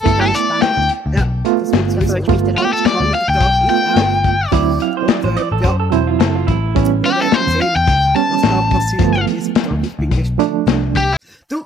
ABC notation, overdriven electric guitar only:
X:1
M:4/4
L:1/16
Q:"Swing 16ths" 1/4=107
K:G
V:1 name="Overdriven electric guitar"
A A d2 g2 z8 z2 | z2 G A d2 =f g3 g6 | z16 | z2 G A c2 =f g3 a6- |
a2 z12 G E |]